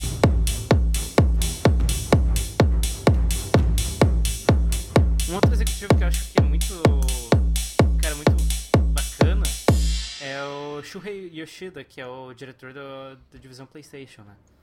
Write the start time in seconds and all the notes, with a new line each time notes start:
0.24 kick
0.47 open hi-hat
0.71 kick
0.94 open hi-hat
1.18 kick
1.42 open hi-hat
1.65 kick
1.89 open hi-hat
2.13 kick
2.36 open hi-hat
2.60 kick
2.83 open hi-hat
3.07 kick
3.31 open hi-hat
3.54 kick
3.78 open hi-hat
4.01 kick
4.25 open hi-hat
4.49 kick
4.72 open hi-hat
4.96 kick
5.20 open hi-hat
5.43 kick
5.67 open hi-hat
5.90 kick
6.14 open hi-hat
6.38 kick
6.61 open hi-hat
6.85 kick
7.08 open hi-hat
7.32 kick
7.56 open hi-hat
7.79 kick
8.03 open hi-hat
8.27 kick
8.38 open hi-hat
8.50 open hi-hat
8.74 kick
8.98 open hi-hat
9.21 kick
9.45 open hi-hat
9.68 kick, crash